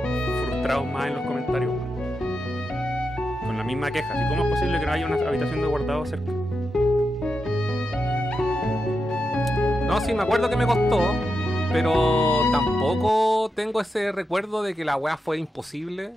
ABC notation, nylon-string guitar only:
X:1
M:11/8
L:1/8
Q:1/4=126
K:Bmix
V:1 name="Nylon-string guitar"
B, F B,2 B B, F2 B, F B, | C2 F A, F2 C G C2 G | B, G B,2 F B, G2 D G B, | C2 F A, F2 C G C2 G |
B, G B,2 F B, F2 B, F B, |]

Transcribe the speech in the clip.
frustrados más en los comentarios, weón. Con la misma queja. Así, ¿cómo es posible que no haya una habitación de guardado cerca? No, sí, me acuerdo que me costó. Pero tampoco tengo ese recuerdo de que la weá fue imposible.